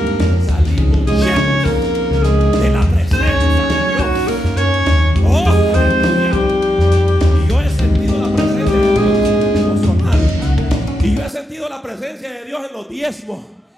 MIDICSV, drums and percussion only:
0, 0, Header, 1, 2, 480
1, 0, Start_track
1, 0, Tempo, 584226
1, 639, Time_signature, 4, 2, 24, 8
1, 9271, End_track
2, 0, Start_track
2, 0, Title_t, "Drums"
2, 54, Note_on_c, 9, 51, 53
2, 136, Note_off_c, 9, 51, 0
2, 160, Note_on_c, 9, 51, 65
2, 166, Note_on_c, 9, 38, 91
2, 243, Note_off_c, 9, 51, 0
2, 248, Note_off_c, 9, 38, 0
2, 400, Note_on_c, 9, 36, 66
2, 402, Note_on_c, 9, 44, 69
2, 402, Note_on_c, 9, 51, 50
2, 482, Note_off_c, 9, 36, 0
2, 484, Note_off_c, 9, 44, 0
2, 484, Note_off_c, 9, 51, 0
2, 535, Note_on_c, 9, 51, 51
2, 541, Note_on_c, 9, 38, 26
2, 617, Note_off_c, 9, 51, 0
2, 623, Note_off_c, 9, 38, 0
2, 638, Note_on_c, 9, 51, 67
2, 639, Note_on_c, 9, 36, 87
2, 720, Note_off_c, 9, 51, 0
2, 721, Note_off_c, 9, 36, 0
2, 772, Note_on_c, 9, 36, 76
2, 854, Note_off_c, 9, 36, 0
2, 881, Note_on_c, 9, 44, 76
2, 881, Note_on_c, 9, 51, 52
2, 963, Note_off_c, 9, 44, 0
2, 963, Note_off_c, 9, 51, 0
2, 1013, Note_on_c, 9, 51, 52
2, 1095, Note_off_c, 9, 51, 0
2, 1118, Note_on_c, 9, 51, 67
2, 1124, Note_on_c, 9, 38, 97
2, 1201, Note_off_c, 9, 51, 0
2, 1206, Note_off_c, 9, 38, 0
2, 1360, Note_on_c, 9, 36, 70
2, 1363, Note_on_c, 9, 44, 75
2, 1363, Note_on_c, 9, 51, 50
2, 1369, Note_on_c, 9, 38, 30
2, 1442, Note_off_c, 9, 36, 0
2, 1445, Note_off_c, 9, 44, 0
2, 1445, Note_off_c, 9, 51, 0
2, 1451, Note_off_c, 9, 38, 0
2, 1494, Note_on_c, 9, 51, 53
2, 1500, Note_on_c, 9, 38, 26
2, 1576, Note_off_c, 9, 51, 0
2, 1582, Note_off_c, 9, 38, 0
2, 1602, Note_on_c, 9, 51, 73
2, 1684, Note_off_c, 9, 51, 0
2, 1741, Note_on_c, 9, 38, 27
2, 1824, Note_off_c, 9, 38, 0
2, 1843, Note_on_c, 9, 44, 73
2, 1843, Note_on_c, 9, 51, 55
2, 1849, Note_on_c, 9, 38, 31
2, 1925, Note_off_c, 9, 44, 0
2, 1925, Note_off_c, 9, 51, 0
2, 1931, Note_off_c, 9, 38, 0
2, 1978, Note_on_c, 9, 51, 51
2, 2060, Note_off_c, 9, 51, 0
2, 2079, Note_on_c, 9, 51, 74
2, 2085, Note_on_c, 9, 38, 92
2, 2161, Note_off_c, 9, 51, 0
2, 2167, Note_off_c, 9, 38, 0
2, 2318, Note_on_c, 9, 36, 70
2, 2318, Note_on_c, 9, 44, 73
2, 2318, Note_on_c, 9, 51, 55
2, 2400, Note_off_c, 9, 36, 0
2, 2400, Note_off_c, 9, 44, 0
2, 2400, Note_off_c, 9, 51, 0
2, 2558, Note_on_c, 9, 36, 91
2, 2560, Note_on_c, 9, 51, 73
2, 2640, Note_off_c, 9, 36, 0
2, 2642, Note_off_c, 9, 51, 0
2, 2691, Note_on_c, 9, 36, 75
2, 2773, Note_off_c, 9, 36, 0
2, 2795, Note_on_c, 9, 44, 72
2, 2795, Note_on_c, 9, 51, 55
2, 2878, Note_off_c, 9, 44, 0
2, 2878, Note_off_c, 9, 51, 0
2, 2932, Note_on_c, 9, 51, 59
2, 3014, Note_off_c, 9, 51, 0
2, 3036, Note_on_c, 9, 51, 75
2, 3042, Note_on_c, 9, 38, 94
2, 3119, Note_off_c, 9, 51, 0
2, 3124, Note_off_c, 9, 38, 0
2, 3277, Note_on_c, 9, 36, 65
2, 3279, Note_on_c, 9, 44, 70
2, 3279, Note_on_c, 9, 51, 54
2, 3359, Note_off_c, 9, 36, 0
2, 3361, Note_off_c, 9, 44, 0
2, 3361, Note_off_c, 9, 51, 0
2, 3412, Note_on_c, 9, 51, 55
2, 3417, Note_on_c, 9, 38, 27
2, 3494, Note_off_c, 9, 51, 0
2, 3500, Note_off_c, 9, 38, 0
2, 3518, Note_on_c, 9, 51, 83
2, 3600, Note_off_c, 9, 51, 0
2, 3655, Note_on_c, 9, 38, 30
2, 3737, Note_off_c, 9, 38, 0
2, 3755, Note_on_c, 9, 44, 77
2, 3755, Note_on_c, 9, 51, 58
2, 3837, Note_off_c, 9, 44, 0
2, 3837, Note_off_c, 9, 51, 0
2, 3893, Note_on_c, 9, 51, 55
2, 3975, Note_off_c, 9, 51, 0
2, 3995, Note_on_c, 9, 51, 69
2, 4000, Note_on_c, 9, 38, 97
2, 4077, Note_off_c, 9, 51, 0
2, 4083, Note_off_c, 9, 38, 0
2, 4238, Note_on_c, 9, 36, 92
2, 4239, Note_on_c, 9, 44, 76
2, 4239, Note_on_c, 9, 51, 52
2, 4320, Note_off_c, 9, 36, 0
2, 4321, Note_off_c, 9, 44, 0
2, 4321, Note_off_c, 9, 51, 0
2, 4371, Note_on_c, 9, 51, 53
2, 4453, Note_off_c, 9, 51, 0
2, 4478, Note_on_c, 9, 51, 70
2, 4560, Note_off_c, 9, 51, 0
2, 4716, Note_on_c, 9, 44, 70
2, 4716, Note_on_c, 9, 51, 53
2, 4798, Note_off_c, 9, 44, 0
2, 4798, Note_off_c, 9, 51, 0
2, 4850, Note_on_c, 9, 51, 52
2, 4932, Note_off_c, 9, 51, 0
2, 4957, Note_on_c, 9, 51, 68
2, 4962, Note_on_c, 9, 38, 98
2, 5039, Note_off_c, 9, 51, 0
2, 5045, Note_off_c, 9, 38, 0
2, 5199, Note_on_c, 9, 36, 68
2, 5200, Note_on_c, 9, 44, 70
2, 5200, Note_on_c, 9, 51, 55
2, 5281, Note_off_c, 9, 36, 0
2, 5282, Note_off_c, 9, 44, 0
2, 5282, Note_off_c, 9, 51, 0
2, 5335, Note_on_c, 9, 51, 49
2, 5417, Note_off_c, 9, 51, 0
2, 5442, Note_on_c, 9, 51, 71
2, 5524, Note_off_c, 9, 51, 0
2, 5582, Note_on_c, 9, 38, 31
2, 5664, Note_off_c, 9, 38, 0
2, 5683, Note_on_c, 9, 44, 74
2, 5683, Note_on_c, 9, 51, 56
2, 5688, Note_on_c, 9, 38, 29
2, 5765, Note_off_c, 9, 44, 0
2, 5765, Note_off_c, 9, 51, 0
2, 5771, Note_off_c, 9, 38, 0
2, 5816, Note_on_c, 9, 51, 51
2, 5898, Note_off_c, 9, 51, 0
2, 5920, Note_on_c, 9, 51, 73
2, 5926, Note_on_c, 9, 38, 103
2, 6002, Note_off_c, 9, 51, 0
2, 6008, Note_off_c, 9, 38, 0
2, 6161, Note_on_c, 9, 36, 67
2, 6161, Note_on_c, 9, 44, 71
2, 6161, Note_on_c, 9, 51, 52
2, 6243, Note_off_c, 9, 36, 0
2, 6243, Note_off_c, 9, 44, 0
2, 6243, Note_off_c, 9, 51, 0
2, 6302, Note_on_c, 9, 38, 26
2, 6384, Note_off_c, 9, 38, 0
2, 6399, Note_on_c, 9, 51, 73
2, 6401, Note_on_c, 9, 36, 99
2, 6481, Note_off_c, 9, 51, 0
2, 6483, Note_off_c, 9, 36, 0
2, 6535, Note_on_c, 9, 36, 74
2, 6617, Note_off_c, 9, 36, 0
2, 6637, Note_on_c, 9, 44, 69
2, 6637, Note_on_c, 9, 51, 57
2, 6719, Note_off_c, 9, 44, 0
2, 6719, Note_off_c, 9, 51, 0
2, 6775, Note_on_c, 9, 51, 59
2, 6857, Note_off_c, 9, 51, 0
2, 6880, Note_on_c, 9, 51, 75
2, 6885, Note_on_c, 9, 38, 102
2, 6962, Note_off_c, 9, 51, 0
2, 6967, Note_off_c, 9, 38, 0
2, 7118, Note_on_c, 9, 44, 75
2, 7118, Note_on_c, 9, 51, 59
2, 7120, Note_on_c, 9, 36, 69
2, 7124, Note_on_c, 9, 38, 29
2, 7201, Note_off_c, 9, 44, 0
2, 7201, Note_off_c, 9, 51, 0
2, 7203, Note_off_c, 9, 36, 0
2, 7206, Note_off_c, 9, 38, 0
2, 7252, Note_on_c, 9, 51, 56
2, 7257, Note_on_c, 9, 38, 29
2, 7334, Note_off_c, 9, 51, 0
2, 7340, Note_off_c, 9, 38, 0
2, 7358, Note_on_c, 9, 51, 82
2, 7440, Note_off_c, 9, 51, 0
2, 7501, Note_on_c, 9, 38, 29
2, 7583, Note_off_c, 9, 38, 0
2, 7599, Note_on_c, 9, 44, 78
2, 7599, Note_on_c, 9, 51, 59
2, 7605, Note_on_c, 9, 38, 28
2, 7681, Note_off_c, 9, 44, 0
2, 7681, Note_off_c, 9, 51, 0
2, 7687, Note_off_c, 9, 38, 0
2, 7733, Note_on_c, 9, 51, 62
2, 7815, Note_off_c, 9, 51, 0
2, 7842, Note_on_c, 9, 38, 52
2, 7925, Note_off_c, 9, 38, 0
2, 8078, Note_on_c, 9, 44, 73
2, 8078, Note_on_c, 9, 45, 75
2, 8160, Note_off_c, 9, 44, 0
2, 8160, Note_off_c, 9, 45, 0
2, 8211, Note_on_c, 9, 43, 68
2, 8293, Note_off_c, 9, 43, 0
2, 8317, Note_on_c, 9, 49, 90
2, 8320, Note_on_c, 9, 36, 99
2, 8399, Note_off_c, 9, 49, 0
2, 8402, Note_off_c, 9, 36, 0
2, 8451, Note_on_c, 9, 51, 54
2, 8534, Note_off_c, 9, 51, 0
2, 8559, Note_on_c, 9, 44, 70
2, 8565, Note_on_c, 9, 38, 28
2, 8642, Note_off_c, 9, 44, 0
2, 8647, Note_off_c, 9, 38, 0
2, 8691, Note_on_c, 9, 51, 55
2, 8692, Note_on_c, 9, 36, 74
2, 8773, Note_off_c, 9, 51, 0
2, 8774, Note_off_c, 9, 36, 0
2, 8798, Note_on_c, 9, 51, 74
2, 8804, Note_on_c, 9, 38, 103
2, 8880, Note_off_c, 9, 51, 0
2, 8886, Note_off_c, 9, 38, 0
2, 8933, Note_on_c, 9, 51, 55
2, 9015, Note_off_c, 9, 51, 0
2, 9036, Note_on_c, 9, 44, 77
2, 9038, Note_on_c, 9, 36, 75
2, 9118, Note_off_c, 9, 44, 0
2, 9120, Note_off_c, 9, 36, 0
2, 9173, Note_on_c, 9, 51, 54
2, 9255, Note_off_c, 9, 51, 0
2, 9271, End_track
0, 0, End_of_file